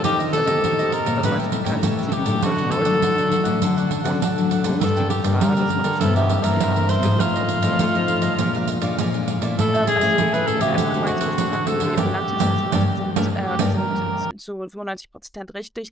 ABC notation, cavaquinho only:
X:1
M:4/4
L:1/16
Q:1/4=101
K:Gm
V:1 name="Cavaquinho"
[EGce] [Gce] z [Gce] [EGce] [Gce]2 [Gce] [GA^cg] [Acg] z [Acg] [GAcg]2 [GAcg] [Acg] | [DAd^f] [Adf] z [Adf] [DAdf] [Adf]2 [Adf] [DAdf] [Adf] z [Adf] [DAdf]2 [DAdf] [Adf] | [DBdg] [Bdg] z [Bdg] [DBdg] [Bdg]2 [Bdg] [=EBc=e] [Bce] z [Bce] [EBce]2 [EBce] [Bce] | [FAce] [Ace] z [Ace] [FAce] [Ace]2 [Ace] [_ABdf] [Bdf] z [Bdf] [ABdf]2 [ABdf] [Bdf] |
[=EA^c=e] [Ace] z [Ace] [EAce] [Ace]2 [Ace] [DA=c^f] [Acf] z [Acf] [DAcf]2 [DAcf] [Acf] | [Bdg] z2 [Bdg] z [Bdg] z2 [Bdg] z2 [Bdg] z4 |]